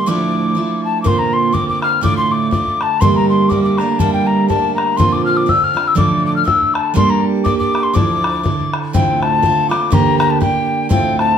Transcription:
0.06 steel-string acoustic guitar D2 A2 F3 A3 D4 E4, tin whistle D6
0.55 steel-string acoustic guitar F3 A3 D4 E4
0.84 tin whistle A5
1.02 steel-string acoustic guitar A#2 D3 A#3 C4 F4, tin whistle D6, bodhran
1.07 tin whistle C6
1.19 tin whistle A#5
1.33 tin whistle C6
1.53 steel-string acoustic guitar D3 A#3 C4 F4, tin whistle D6, bodhran
1.69 tin whistle D6, bodhran
1.82 tin whistle F6, bodhran
2.01 steel-string acoustic guitar A2 D3 A3 D4 F4, tin whistle D6, bodhran
2.17 tin whistle C6
2.32 tin whistle D6
2.51 steel-string acoustic guitar D3 A3 D4 F4, tin whistle D6, bodhran
2.67 bodhran
2.81 tin whistle A5, bodhran
3.01 steel-string acoustic guitar G2 D3 G3 A3 A#3 D4, tin whistle C6, bodhran
3.16 tin whistle A#5
3.29 tin whistle C6
3.49 steel-string acoustic guitar G3 A3 A#3 D4, tin whistle D6, bodhran
3.64 tin whistle D6, bodhran
3.78 steel-string acoustic guitar A3 A#3 D4, tin whistle A#5, bodhran
3.82 steel-string acoustic guitar G3
3.99 steel-string acoustic guitar G2 D3 G3 A3 A#3 D4, tin whistle A5, bodhran
4.13 tin whistle G5
4.27 tin whistle A#5
4.48 steel-string acoustic guitar G3 A3 A#3 D4, tin whistle A5, bodhran
4.75 tin whistle A#5, bodhran
4.97 steel-string acoustic guitar A#2 D3 F3 C4 D4 F4, tin whistle C6, bodhran
5.13 tin whistle D6
5.26 tin whistle F6
5.37 tin whistle D6
5.46 steel-string acoustic guitar D3 C4 D4 F4, tin whistle E6, bodhran
5.63 tin whistle F6, bodhran
5.74 steel-string acoustic guitar D3 C4 D4 F4, bodhran
5.88 tin whistle E6
5.95 steel-string acoustic guitar A2 D3 F3 A3 D4 A4, tin whistle D6, bodhran
6.26 tin whistle D6
6.36 tin whistle F6
6.44 steel-string acoustic guitar D3 A3 D4 A4, tin whistle E6, bodhran
6.62 bodhran
6.74 tin whistle A5, bodhran
6.94 steel-string acoustic guitar G3 A#3 D4 G4 A4, tin whistle C6, bodhran
7.10 tin whistle A#5
7.44 steel-string acoustic guitar A#3 D4 G4 A4, tin whistle D6, bodhran
7.59 tin whistle D6, bodhran
7.75 bodhran
7.83 tin whistle C6
7.94 steel-string acoustic guitar D2 D3 F3 D4 E4 A4, tin whistle D6, bodhran
8.24 bodhran
8.43 steel-string acoustic guitar D3 D4 E4 A4, bodhran
8.60 bodhran
8.73 bodhran
8.93 steel-string acoustic guitar D2 A2 D3 A3 C4 F4, tin whistle G5, bodhran
9.22 tin whistle A5, bodhran
9.43 steel-string acoustic guitar D3 A3 C4 F4, bodhran
9.69 steel-string acoustic guitar D3 A3 C4 F4, tin whistle D6, bodhran
9.90 steel-string acoustic guitar D2 D3 A#3 D4 G4, tin whistle A#5, bodhran
10.19 tin whistle A#5, bodhran
10.30 tin whistle A5
10.41 steel-string acoustic guitar D3 A#3 D4 G4, tin whistle G5, bodhran
10.89 steel-string acoustic guitar D2 A2 D3 A3 C4 F4, tin whistle G5, bodhran
11.19 tin whistle A5, bodhran

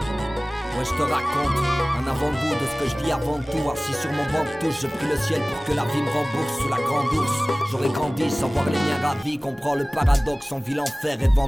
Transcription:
0.00 upright bass A1, trumpet G#4, cowbell, high conga, low timbale, short guiro, maracas
0.09 grand piano G#3 C#4 D4 F#4
0.18 trumpet E4, cowbell, high conga, low agogo, short guiro, claves, maracas
0.36 trumpet F#4, cowbell, high conga, low agogo, long guiro, maracas
0.50 trumpet G#4, high conga
0.62 grand piano B3 C#4 F#4, trumpet F#4
0.72 trumpet E4, cowbell, high conga, low timbale, low agogo, short guiro, claves, maracas
0.90 upright bass E2, trumpet D4, cowbell, high conga, short guiro, maracas
1.08 grand piano B3 C#4 F#4, trumpet C#4, cowbell, high conga, low agogo, long guiro, maracas
1.26 trumpet D4, high conga, low agogo, claves, maracas
1.43 upright bass C#2, trumpet E4, cowbell, high conga, low timbale, short guiro, maracas
1.53 grand piano B3 C#4 F#4
1.61 trumpet F4, cowbell, high conga, short guiro, maracas
1.79 trumpet E4, cowbell, high conga, low agogo, long guiro, claves, maracas
1.97 trumpet G4, high conga
2.06 grand piano B3 E4 G4
2.15 trumpet B4, cowbell, high conga, low timbale, low agogo, short guiro, maracas
2.32 upright bass F#2, trumpet E5, cowbell, high conga, short guiro, maracas
2.50 grand piano D4 E4 A#4, trumpet D5, cowbell, high conga, low conga, low agogo, long guiro, claves, maracas
2.68 upright bass C2, high conga, low agogo, maracas
2.86 upright bass B1, cowbell, high conga, low timbale, short guiro, maracas
2.95 grand piano D4 E4 C5
3.04 cowbell, high conga, low agogo, short guiro, claves, maracas
3.22 cowbell, low agogo, long guiro, maracas
3.40 high conga
3.47 grand piano C#4 D4 A4
3.57 cowbell, high conga, low timbale, low agogo, short guiro, claves, maracas
3.74 upright bass F#2, trumpet G#4, cowbell, high conga, short guiro, maracas
3.93 grand piano C#4 D4 B4, trumpet F#4, cowbell, high conga, low agogo, long guiro, maracas
4.10 trumpet G#4, high conga, low agogo, claves
4.28 upright bass E2, trumpet A4, cowbell, high conga, low timbale, short guiro, maracas
4.37 grand piano C#4 D4 A4
4.46 trumpet G4, cowbell, short guiro, maracas
4.64 trumpet G#4, cowbell, high conga, low agogo, long guiro, claves, maracas
4.83 trumpet A4, high conga
4.91 grand piano C#4 D4 F#4 G#4
4.99 trumpet B4, cowbell, high conga, low timbale, low agogo, short guiro, maracas
5.17 upright bass G#2, trumpet C#5, cowbell, high conga, short guiro, maracas
5.34 grand piano C#4 D4 F#4 G#4, trumpet D5, cowbell, high conga, low conga, low agogo, long guiro, claves, maracas
5.53 upright bass G#2, trumpet F#4, high conga, low conga, low agogo, maracas
5.71 upright bass A2, trumpet B4, cowbell, high conga, low timbale, short guiro, maracas
5.80 grand piano C#4 D4 F#4 G#4
5.88 trumpet C#5, cowbell, high conga, low agogo, short guiro, claves, maracas
6.06 cowbell, high conga, low agogo, long guiro, maracas
6.24 high conga, maracas
6.33 grand piano B3 C#4 G#4
6.42 cowbell, high conga, low timbale, low agogo, short guiro, claves, maracas
6.60 upright bass A2, cowbell, high conga, short guiro, maracas
6.77 grand piano B3 C#4 G#4, cowbell, high conga, low agogo, long guiro, maracas
6.96 high conga, low agogo, claves
7.13 upright bass G#2, cowbell, high conga, low timbale, short guiro, maracas
7.22 grand piano B3 C#4 B4
7.31 cowbell, high conga, short guiro, maracas
7.49 cowbell, high bongo, low agogo, long guiro, claves, maracas
7.61 high bongo
7.67 high conga, maracas
7.76 grand piano B3 D4 F#4
7.84 cowbell, high bongo, high conga, low timbale, low agogo, short guiro, maracas
7.96 high bongo
8.02 upright bass G2, cowbell, high conga, high timbale, short guiro, maracas
8.20 grand piano A3 B3 F4, cowbell, high conga, low conga, low agogo, long guiro, claves, maracas
8.32 low bongo
8.38 upright bass G2, grand piano F5, high conga, low conga, low timbale, low agogo
8.44 low bongo
8.56 upright bass F#2, trumpet F4, grand piano A5, cowbell, high conga, low timbale, short guiro, maracas
8.65 grand piano A3 B3 F4, low bongo
8.73 trumpet F#4, cowbell, high conga, low timbale, low agogo, short guiro, claves, maracas
8.80 low bongo
8.91 grand piano A3 E4 G#4, high bongo, long guiro, maracas
9.09 trumpet G#4, high conga, high timbale, maracas

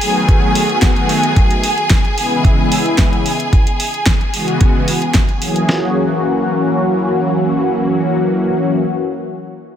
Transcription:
Already playing: violin section G#4 G#5
0.01 analog synth pad D#3 F#3 A3 B3 G#4, open hi-hat
0.28 kick, closed hi-hat
0.55 analog synth pad D#3 F#3 A3 B3 F#4, open hi-hat
0.69 analog synth pad D#3 F#3 A3 B3 F#4, closed hi-hat
0.82 kick, snare, closed hi-hat
0.96 analog synth pad D#3 F#3 A3 B3 F#4, closed hi-hat
1.09 open hi-hat
1.23 closed hi-hat
1.36 kick, closed hi-hat
1.51 closed hi-hat
1.63 open hi-hat
1.78 closed hi-hat
1.90 kick, snare, closed hi-hat
2.05 closed hi-hat
2.17 analog synth pad C#3 E3 G#3 B3 E4, open hi-hat
2.44 kick, closed hi-hat
2.72 open hi-hat
2.86 closed hi-hat
2.98 analog synth pad C#3 E3 G#3 B3 E4, kick, snare, closed hi-hat
3.13 closed hi-hat
3.26 open hi-hat
3.40 closed hi-hat
3.53 kick, closed hi-hat
3.67 closed hi-hat
3.80 open hi-hat
3.94 closed hi-hat
4.06 kick, snare, closed hi-hat
4.21 closed hi-hat
4.33 analog synth pad C#3 E3 G#3 B3 F#4, open hi-hat
4.48 closed hi-hat
4.61 kick, closed hi-hat
4.88 open hi-hat
5.02 closed hi-hat
5.14 kick, snare, closed hi-hat
5.29 closed hi-hat
5.41 analog synth pad E3 F#3 A#3 C#4 G#4, open hi-hat
5.56 closed hi-hat
5.67 analog synth pad E3 F#3 A#3 C#4 F#4, snare

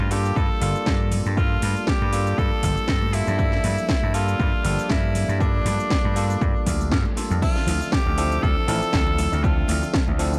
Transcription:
Already playing: tenor saxophone F4
0.00 slap bass G2
0.11 tine electric piano G3 A#3 D4 F4 A4, tenor saxophone G4, open hi-hat, shaker
0.25 shaker
0.36 slap bass G2, tenor saxophone A4, kick, shaker
0.61 slap bass G1, tine electric piano G3 A#3 D4 F4 A4, open hi-hat, shaker
0.75 shaker
0.86 slap bass G2, kick, snare, shaker
1.11 open hi-hat, low conga, shaker
1.26 slap bass G2, shaker
1.36 tine electric piano G3 A#3 D4 F4 A4, tenor saxophone F4, kick, shaker
1.62 slap bass G2, open hi-hat, high conga, shaker
1.76 shaker
1.87 tenor saxophone G4, kick, snare, shaker
2.01 slap bass G2, high conga
2.12 tine electric piano G3 A#3 D4 F4 A4, open hi-hat, shaker
2.27 shaker
2.38 slap bass G2, tenor saxophone A4, kick, shaker
2.63 slap bass G1, kick, open hi-hat, low conga, shaker
2.77 muted slap bass stroke, shaker
2.88 slap bass G2, kick, snare, shaker
3.02 high conga
3.13 tine electric piano G3 A#3 D4 F4 A4, tenor saxophone E4, open hi-hat, shaker
3.27 slap bass G2, low conga, shaker
3.38 tine electric piano F3 G3 A#3 D4 A4, kick, shaker
3.52 snare
3.63 slap bass G2, open hi-hat, high conga, low conga, shaker
3.78 shaker
3.89 kick, snare, shaker
4.02 slap bass G2, high conga
4.14 tine electric piano G3 A#3 D4 F4 A4, tenor saxophone F4, open hi-hat, shaker
4.28 shaker
4.40 slap bass G2, kick, shaker
4.64 slap bass G1, tine electric piano F3 G3 A#3 D4 A4, open hi-hat, shaker
4.79 shaker
4.90 slap bass G2, tenor saxophone E4, kick, snare, shaker
5.15 open hi-hat, low conga, shaker
5.29 slap bass G2, shaker
5.39 tine electric piano G3 A#3 D4 F4 A4, tenor saxophone D4, kick, shaker
5.65 slap bass G2, open hi-hat, high conga, low conga, shaker
5.80 shaker
5.90 kick, snare, shaker
6.04 slap bass G2, high conga
6.15 tine electric piano G3 A#3 D4 F4 A4, open hi-hat, shaker
6.30 shaker
6.41 slap bass G2, kick, shaker
6.66 slap bass D2, kick, open hi-hat, low conga, shaker
6.81 shaker
6.92 slap bass G2, kick, snare, shaker
7.05 high conga
7.16 tine electric piano G3 A#3 D4 F4 A4, open hi-hat, shaker
7.31 slap bass F2, low conga, shaker
7.41 synth arpeggio sound C3, tine electric piano F3 C4 D4 A4 E5, tenor saxophone F4, kick, crash, shaker
7.56 synth arpeggio sound D3, snare
7.67 slap bass D2, synth arpeggio sound E3, open hi-hat, high conga, low conga, shaker
7.81 synth arpeggio sound D3, shaker
7.92 synth arpeggio sound C3, tenor saxophone G4, kick, snare, shaker
8.06 slap bass D2, synth arpeggio sound D3, high conga
8.17 synth arpeggio sound E3, tine electric piano F3 C4 D4 E4 A4, open hi-hat, shaker
8.31 synth arpeggio sound D3, shaker
8.42 slap bass D2, synth arpeggio sound C3, tenor saxophone A4, kick, shaker
8.57 synth arpeggio sound D3
8.67 slap bass A1, synth arpeggio sound E3, tine electric piano F3 C4 D4 E4 A4, open hi-hat, shaker
8.82 synth arpeggio sound D3, shaker
8.93 slap bass D2, synth arpeggio sound C3, kick, snare, shaker
9.07 synth arpeggio sound D3, high conga
9.18 synth arpeggio sound E3, open hi-hat, low conga, shaker
9.32 slap bass D2, synth arpeggio sound D3, shaker
9.43 synth arpeggio sound C3, tine electric piano F3 C4 D4 A4 E5, tenor saxophone F4, kick, shaker
9.58 synth arpeggio sound D3
9.68 slap bass D2, synth arpeggio sound E3, open hi-hat, high conga, shaker
9.83 synth arpeggio sound D3, shaker
9.94 synth arpeggio sound C3, kick, snare, shaker
10.08 slap bass D2, synth arpeggio sound D3, high conga
10.18 synth arpeggio sound E3, tine electric piano F3 C4 D4 E4 A4, open hi-hat, shaker
10.33 synth arpeggio sound D3, shaker

